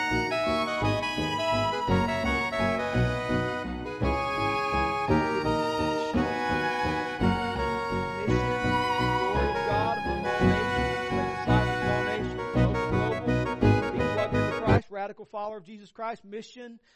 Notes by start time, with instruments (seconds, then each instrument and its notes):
Already playing: bandoneon F#5 A#5, violin A#5
0.10 double bass A#1, nylon-string guitar D#3 A#3 D#4 F#4, string section A#3 D#4 F#4
0.30 bandoneon E5 G#5
0.46 double bass D#2, nylon-string guitar D#3 A#3 D#4 F#4, string section A#3 D#4 F#4, violin C#6
0.67 bandoneon D#5 F#5
0.80 double bass G#1, nylon-string guitar D#3 G#3 B3 D#4 G#4, string section B3 D#4 G#4, bandoneon D#5 G#5, violin B5
1.02 bandoneon G#5 B5
1.17 double bass D#2, nylon-string guitar D#3 G#3 B3 D#4 G#4, string section B3 D#4 G#4
1.39 bandoneon E5 G#5
1.51 double bass G#1, nylon-string guitar D#3 G#3 B3 D#4 G#4, string section B3 D#4 G#4
1.72 bandoneon G#4 B4
1.87 double bass F#1, nylon-string guitar C#3 F#3 A#3 C#4 F#4, string section A#3 C#4 F#4, bandoneon A#4 C#5, violin A#5
2.08 bandoneon C#5 E5
2.23 double bass C#2, nylon-string guitar C#3 F#3 A#3 C#4 F#4, string section A#3 C#4 F#4, bandoneon C#5 F#5
2.52 bandoneon C#5 E5
2.58 double bass F#1, nylon-string guitar C#3 F#3 A#3 C#4 F#4, string section A#3 C#4 F#4, violin G#5
2.78 bandoneon B4 D#5
2.93 double bass B1, nylon-string guitar B2 F#3 B3 D#4 F#4, string section B3 D#4 F#4, violin F#5
3.28 double bass F#1, nylon-string guitar B2 F#3 B3 D#4 F#4, string section B3 D#4 F#4
3.64 double bass B1, nylon-string guitar B2 F#3 B3 D#4 F#4, string section B3 D#4 F#4
3.85 bandoneon G#4 B4
4.00 double bass C#2, nylon-string guitar C#3 E3 G#3 C#4 E4, string section C#4 E4 G#4, bandoneon G#4 C#5, violin G#5
4.36 double bass G#1, nylon-string guitar C#3 E3 G#3 C#4 E4, string section C#4 E4 G#4
4.72 double bass C#2, nylon-string guitar C#3 E3 G#3 C#4 E4, string section C#4 E4 G#4
5.07 double bass D#2, nylon-string guitar D#3 A#3 D#4 G4, string section A#3 D#4 G4, bandoneon G4 A#4, violin A#5
5.43 double bass A#1, nylon-string guitar D#3 A#3 D#4 G4, string section A#3 D#4 G4, bandoneon A#4 D#5
5.78 double bass D#2, nylon-string guitar D#3 A#3 D#4 G4, string section A#3 D#4 G4
6.13 double bass D#2, nylon-string guitar D#3 F#3 B3 D#4 B4, string section B3 D#4 F#4, bandoneon F#4 B4, violin G#5
6.49 double bass D#2, nylon-string guitar D#3 F#3 B3 D#4 B4, string section B3 D#4 F#4
6.84 double bass D#2, nylon-string guitar D#3 F#3 B3 D#4 B4, string section B3 D#4 F#4
7.20 double bass F#1, nylon-string guitar C#3 F#3 A#3 C#4 F#4, string section A#3 C#4 F#4, bandoneon F#4 A#4, violin F#5
7.55 double bass C#2, nylon-string guitar C#3 F#3 A#3 C#4 F#4, string section A#3 C#4 F#4, bandoneon A#4 C#5, violin A#5
7.91 double bass F#1, nylon-string guitar C#3 F#3 A#3 C#4 F#4, string section A#3 C#4 F#4
8.27 double bass B1, nylon-string guitar B2 F#3 B3 D#4 F#4, string section B3 D#4 F#4, bandoneon F#4 B4, violin B5
8.63 double bass F#1, nylon-string guitar B2 F#3 B3 D#4 F#4, string section B3 D#4 F#4
8.98 double bass B1, nylon-string guitar B2 F#3 B3 D#4 F#4, string section B3 D#4 F#4
9.34 double bass C#2, nylon-string guitar C#3 F3 G#3 C#4 F4, string section C#4 F4 G#4, violin G#5
9.54 bandoneon A#4 C#5
9.69 double bass G#1, nylon-string guitar C#3 F3 G#3 C#4 F4, string section C#4 F4 G#4
10.04 double bass C#2, nylon-string guitar C#3 F3 G#3 C#4 F4, string section C#4 F4 G#4
10.24 bandoneon F#4 B4
10.40 double bass F#1, nylon-string guitar B2 E3 B3 C#4 F#4, string section B3 E4 F#4, violin F#5
10.75 double bass C#2, nylon-string guitar B2 E3 B3 C#4 F#4, string section B3 E4 F#4
11.10 double bass F#1, nylon-string guitar C#3 E3 A#3 C#4 F#4, string section A#3 E4 F#4, violin G#5
11.46 double bass B1, nylon-string guitar B2 F#3 B3 D#4 F#4, string section B3 D#4 F#4, bandoneon F#4 B4, violin F#5
11.81 double bass F#1, nylon-string guitar B2 F#3 B3 D#4 F#4, string section B3 D#4 F#4, violin G#5
12.00 violin F#5
12.18 double bass B1, nylon-string guitar B2 F#3 B3 D#4 F#4, string section B3 D#4 F#4
12.38 bandoneon A#4 C#5
12.54 double bass B1, nylon-string guitar B2 F#3 B3 D#4 F#4, string section B3 D#4 F#4, bandoneon B4 D#5
12.74 bandoneon A#4 C#5
12.90 double bass F#1, nylon-string guitar B2 F#3 B3 D#4 F#4, string section B3 D#4 F#4, bandoneon F#4 B4
13.11 bandoneon C#5 E5
13.26 double bass B1, nylon-string guitar B2 F#3 B3 D#4 F#4, string section B3 D#4 F#4, bandoneon B4 D#5
13.45 bandoneon A#4 C#5
13.61 double bass G#1, nylon-string guitar D#3 G#3 B3 D#4 G#4, string section B3 D#4 G#4, bandoneon G#4 B4
13.82 bandoneon A#4 C#5
13.96 double bass D#2, nylon-string guitar D#3 G#3 B3 D#4 G#4, string section B3 D#4 G#4, bandoneon B4 D#5
14.17 bandoneon C#5 E5
14.31 double bass G#1, nylon-string guitar D#3 G#3 B3 D#4 G#4, string section B3 D#4 G#4, bandoneon B4 D#5
14.51 bandoneon A#4 C#5
14.66 double bass G1, nylon-string guitar B2 D3 G3 B3 G4, string section B3 D4 G4, bandoneon G4 B4